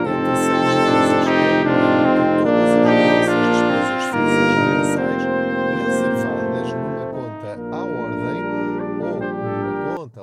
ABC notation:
X:1
M:3/4
L:1/16
Q:1/4=73
K:Bb
V:1 name="Trumpet"
A6 G2 F4 | z2 G2 F4 B4 | c8- c2 z2 | B6 d B c A B2 |]
V:2 name="Flugelhorn"
C4 D2 E2 D2 C2 | D2 E2 D2 C2 B,2 E2 | C4 B,2 A,4 E2 | z4 D4 G4 |]
V:3 name="French horn"
E8 E4 | D4 D2 z2 E2 D2 | C8 C2 z2 | D8 D4 |]
V:4 name="Trombone"
C8 C4 | B,4 B,2 z2 B,4 | B,8 A,2 z2 | B,2 A,2 G,8 |]
V:5 name="Bass trombone" clef=bass
F,,,12 | B,,,6 z2 G,,,4 | F,,,8- F,,,2 z2 | B,,,12 |]